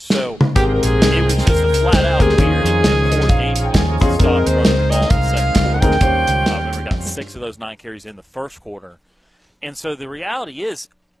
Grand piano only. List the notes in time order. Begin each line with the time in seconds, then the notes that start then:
0.56 G#2 C4 G4 G#4 A#4
2.19 C4 G4 G#4 A#4
2.37 D#3 C#4 D#4 F4 G#4
3.09 D#5
3.29 F5
3.65 G5
3.74 G#5
4.01 C#4 D#4 F4 G#4 C6
4.19 C4 D4 G#4 A#4
4.24 D#4
5.82 C4 D#4 G#4 A#4
6.02 D#3 C#4 F4 G4 C5
7.62 C#4 F4 G4 A#4